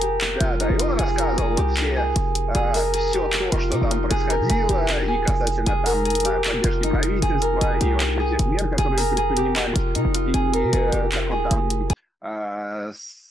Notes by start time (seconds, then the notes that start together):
Already playing: F1 D#4 F4 A#4
0.02 G4, closed hi-hat
0.21 clap, closed hi-hat
0.41 F1 F4, closed hi-hat
0.60 D#4, closed hi-hat
0.70 F1
0.79 F4, closed hi-hat
0.99 F1 G#4, closed hi-hat
1.18 A#4, closed hi-hat
1.38 F1 G#4, closed hi-hat
1.57 C2 G4, closed hi-hat
1.77 clap, closed hi-hat
1.96 G#4
2.16 F1, closed hi-hat
2.35 closed hi-hat
2.55 F1 G#4, closed hi-hat
2.74 A#4, open hi-hat
2.94 G#4, closed hi-hat
3.13 G4, closed hi-hat
3.33 clap, closed hi-hat
3.52 F1 F4, closed hi-hat
3.72 C3 D#4, closed hi-hat
3.81 F1
3.91 F4, closed hi-hat
4.10 F1 G#4, closed hi-hat
4.30 A#4, closed hi-hat
4.40 C3
4.50 F1 G#4, closed hi-hat
4.69 F1 G4, closed hi-hat
4.89 clap, closed hi-hat
5.08 D#1 G#4
5.28 F1, closed hi-hat
5.47 closed hi-hat
5.66 F1 G#4, closed hi-hat
5.86 A#4, open hi-hat
6.05 G#4, closed hi-hat
6.10 closed hi-hat
6.15 closed hi-hat
6.20 closed hi-hat
6.25 G4, closed hi-hat
6.44 clap, closed hi-hat
6.64 F1 F4, closed hi-hat
6.83 D#4, closed hi-hat
6.93 F1
7.03 F4, closed hi-hat
7.22 F1 G#4, closed hi-hat
7.42 A#4, closed hi-hat
7.61 F1 G#4, closed hi-hat
7.81 C2 G4, closed hi-hat
8.00 clap, closed hi-hat
8.20 G#4
8.39 F1, closed hi-hat
8.59 closed hi-hat
8.78 F1 G#4, closed hi-hat
8.98 A#4, open hi-hat
9.17 G#4, closed hi-hat
9.37 G4, closed hi-hat
9.56 clap, closed hi-hat
9.75 F1 F4, closed hi-hat
9.95 C3 D#4, closed hi-hat
10.05 F1
10.14 F4, closed hi-hat
10.34 F1 G#4, closed hi-hat
10.53 A#4, closed hi-hat
10.63 C3
10.73 F1 G#4, closed hi-hat
10.92 F1 G4, closed hi-hat
11.12 clap, closed hi-hat
11.31 D#1 G#4
11.51 F1, closed hi-hat
11.70 closed hi-hat
11.90 F1 G#4, closed hi-hat